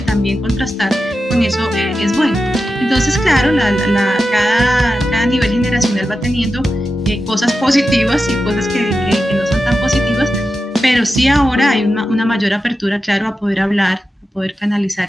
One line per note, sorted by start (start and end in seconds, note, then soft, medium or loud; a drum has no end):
0.00 0.10 G#3 medium
0.00 0.11 B3 medium
0.00 0.10 A#4 medium
0.07 0.64 C2 medium
0.07 1.52 G3 medium
0.07 1.53 C4 medium
0.07 1.53 E4 medium
0.07 1.53 A4 medium
0.07 kick loud
0.07 closed hi-hat medium
0.07 muted conga soft
0.29 closed hi-hat soft
0.49 kick medium
0.49 closed hi-hat medium
0.49 muted conga soft
0.49 high conga medium
0.70 muted fingered electric bass stroke soft
0.70 closed hi-hat soft
0.90 1.14 D5 medium
0.90 snare loud
0.90 closed hi-hat medium
0.90 muted conga soft
1.11 1.52 C5 loud
1.11 muted fingered electric bass stroke soft
1.11 closed hi-hat soft
1.31 2.05 E2 medium
1.31 closed hi-hat medium
1.31 high conga medium
1.31 low conga medium
1.50 1.75 A4 medium
1.50 closed hi-hat soft
1.71 3.17 G3 medium
1.71 3.17 C4 medium
1.71 3.18 E4 medium
1.71 1.89 G4 medium
1.71 3.18 A4 medium
1.71 closed hi-hat medium
1.71 muted conga soft
1.88 1.95 F#4 medium
1.93 2.36 E4 medium
1.93 snare soft
1.93 closed hi-hat soft
2.12 muted fingered electric bass stroke soft
2.12 closed hi-hat medium
2.12 muted conga soft
2.33 2.52 B1 medium
2.33 2.57 F#4 medium
2.33 closed hi-hat medium
2.33 high conga medium
2.54 3.19 G4 medium
2.54 snare loud
2.54 closed hi-hat medium
2.54 high conga medium
2.75 low conga medium
2.95 3.33 A1 medium
2.95 kick medium
2.95 snare soft
2.95 closed hi-hat medium
2.95 low conga medium
3.15 3.30 A4 medium
3.15 kick medium
3.15 closed hi-hat soft
3.15 high conga medium
3.31 3.40 A#4 medium
3.36 3.92 G#1 medium
3.36 4.81 G#3 medium
3.36 4.81 B3 medium
3.36 4.81 F#4 medium
3.36 3.44 G#4 medium
3.36 6.25 B4 loud
3.36 kick loud
3.36 closed hi-hat medium
3.44 4.85 B4 medium
3.78 closed hi-hat medium
3.78 high conga medium
3.97 muted fingered electric bass stroke soft
3.97 closed hi-hat soft
4.19 snare loud
4.19 closed hi-hat medium
4.19 muted conga soft
4.39 muted fingered electric bass stroke soft
4.39 closed hi-hat soft
4.59 5.01 B1 medium
4.59 closed hi-hat medium
4.59 muted conga soft
4.59 high conga medium
4.59 low conga medium
4.79 kick loud
4.79 closed hi-hat soft
5.00 5.38 C#2 medium
5.00 6.45 F3 medium
5.00 6.45 C#4 medium
5.00 6.45 D#4 medium
5.00 6.45 B4 medium
5.00 kick medium
5.00 closed hi-hat medium
5.00 muted conga soft
5.42 muted fingered electric bass stroke soft
5.42 kick medium
5.42 closed hi-hat medium
5.62 5.80 A#1 medium
5.62 closed hi-hat medium
5.62 high conga medium
5.82 snare loud
5.82 closed hi-hat medium
5.82 high conga medium
6.03 closed hi-hat soft
6.03 low conga medium
6.22 6.61 G1 medium
6.22 closed hi-hat medium
6.22 muted conga soft
6.22 low conga medium
6.44 closed hi-hat soft
6.44 high conga medium
6.64 7.20 F#1 medium
6.64 8.09 F#3 medium
6.64 8.09 C#4 medium
6.64 8.10 F4 medium
6.64 8.10 A#4 medium
6.64 kick loud
6.64 closed hi-hat medium
6.64 muted conga soft
6.85 closed hi-hat soft
7.06 kick medium
7.06 closed hi-hat medium
7.06 muted conga soft
7.06 high conga medium
7.26 muted fingered electric bass stroke soft
7.26 closed hi-hat soft
7.47 7.60 D#5 medium
7.47 snare loud
7.47 closed hi-hat medium
7.47 muted conga soft
7.63 7.70 D#5 medium
7.67 8.11 C#5 loud
7.67 muted fingered electric bass stroke soft
7.67 closed hi-hat soft
7.87 8.61 A#1 medium
7.87 closed hi-hat medium
7.87 muted conga soft
7.87 high conga medium
7.87 low conga medium
8.08 8.43 A#4 medium
8.08 closed hi-hat soft
8.27 9.72 F#3 medium
8.27 9.73 C#4 medium
8.27 9.73 F4 medium
8.27 9.73 A#4 medium
8.27 closed hi-hat medium
8.27 muted conga soft
8.43 8.51 A#4 medium
8.49 8.93 G#4 medium
8.49 closed hi-hat soft
8.70 muted fingered electric bass stroke soft
8.70 closed hi-hat medium
8.90 9.09 F1 medium
8.90 9.14 F#4 medium
8.90 closed hi-hat medium
8.90 high conga medium
9.11 9.55 C#5 loud
9.11 snare loud
9.11 closed hi-hat medium
9.11 muted conga soft
9.11 high conga medium
9.31 low conga medium
9.51 9.89 B1 medium
9.51 10.75 D5 medium
9.51 kick medium
9.51 closed hi-hat medium
9.51 muted conga soft
9.51 low conga medium
9.71 kick medium
9.71 closed hi-hat soft
9.71 high conga medium
9.92 10.48 A#1 loud
9.92 11.37 G#3 medium
9.92 11.37 D4 medium
9.92 11.37 F#4 medium
9.92 11.37 A#4 medium
9.92 kick loud
9.92 closed hi-hat medium
9.92 muted conga soft
10.14 closed hi-hat soft
10.34 closed hi-hat medium
10.34 muted conga soft
10.34 high conga medium
10.54 muted fingered electric bass stroke soft
10.54 closed hi-hat medium
10.75 snare loud
10.75 closed hi-hat medium
10.75 muted conga soft
10.95 muted fingered electric bass stroke soft
10.95 closed hi-hat soft
11.15 11.52 C#2 medium
11.15 closed hi-hat medium
11.15 high conga medium
11.15 low conga medium
11.35 kick medium
11.35 closed hi-hat soft
11.55 12.40 G#3 medium
11.55 12.40 D4 medium
11.55 12.40 F#4 medium
11.55 12.40 A#4 medium